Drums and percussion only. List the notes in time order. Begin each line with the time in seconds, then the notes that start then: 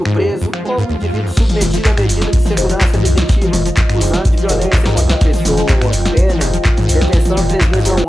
0.05 finger snap
0.53 finger snap
1.37 kick, snare, closed hi-hat, crash, cabasa
1.49 closed hi-hat, mid tom, cabasa
1.61 snare, closed hi-hat, open hi-hat, mid tom, cabasa
1.73 snare, closed hi-hat, cabasa
1.85 kick, snare, clap, closed hi-hat, cabasa
1.97 finger snap, closed hi-hat, cabasa
2.09 closed hi-hat, open hi-hat, cabasa
2.22 snare, closed hi-hat, cabasa
2.33 kick, closed hi-hat, cabasa
2.45 snare, mid tom, cabasa
2.57 finger snap, closed hi-hat, open hi-hat, cabasa
2.70 closed hi-hat, cabasa
2.81 kick, snare, clap, closed hi-hat, cabasa
2.94 closed hi-hat, mid tom, cabasa
3.05 closed hi-hat, open hi-hat, cabasa
3.17 snare, closed hi-hat, cabasa
3.29 kick, snare, closed hi-hat, cabasa
3.42 closed hi-hat, mid tom, cabasa
3.53 closed hi-hat, open hi-hat, mid tom, cabasa
3.66 closed hi-hat, cabasa
3.77 kick, snare, clap, closed hi-hat, cabasa
3.90 finger snap, closed hi-hat, cabasa
4.01 closed hi-hat, open hi-hat, cabasa
4.14 snare, closed hi-hat, cabasa
4.25 kick, closed hi-hat, cabasa
4.38 closed hi-hat, cabasa
4.49 closed hi-hat, open hi-hat, cabasa
4.61 closed hi-hat, cabasa
4.73 kick, snare, clap, closed hi-hat, cabasa
4.85 snare, closed hi-hat, cabasa
4.97 closed hi-hat, open hi-hat, cabasa
5.09 snare, closed hi-hat, cabasa
5.21 kick, snare, closed hi-hat, cabasa
5.33 closed hi-hat, mid tom, cabasa
5.45 snare, closed hi-hat, open hi-hat, mid tom, cabasa
5.57 snare, closed hi-hat, cabasa
5.69 kick, snare, clap, closed hi-hat, cabasa
5.81 finger snap, closed hi-hat, cabasa
5.93 closed hi-hat, open hi-hat, cabasa
6.05 snare, closed hi-hat, cabasa
6.17 kick, closed hi-hat, cabasa
6.29 snare, mid tom, cabasa
6.41 finger snap, closed hi-hat, open hi-hat, cabasa
6.53 closed hi-hat, cabasa
6.65 kick, snare, clap, closed hi-hat, cabasa
6.77 closed hi-hat, mid tom, cabasa
6.89 closed hi-hat, open hi-hat, cabasa
7.01 snare, closed hi-hat, cabasa
7.13 kick, snare, closed hi-hat, cabasa
7.25 closed hi-hat, mid tom, cabasa
7.37 closed hi-hat, open hi-hat, mid tom, cabasa
7.49 closed hi-hat, cabasa
7.61 kick, snare, clap, closed hi-hat, cabasa
7.73 finger snap, closed hi-hat, cabasa
7.85 closed hi-hat, open hi-hat, cabasa
7.97 snare, closed hi-hat, cabasa